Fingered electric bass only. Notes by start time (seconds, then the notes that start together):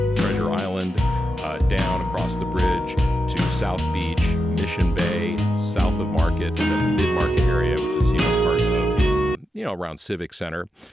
Already playing: G#1
0.98 B1
1.60 B1
1.77 A#1
2.17 A#1
2.58 C#2
2.97 B1
3.38 B1
3.77 D#2
4.18 E2
4.80 F#2
5.37 G#2
5.78 F#2
6.18 E2
7.38 B1
8.00 B1
8.18 A#1
8.58 A#1
8.98 C#2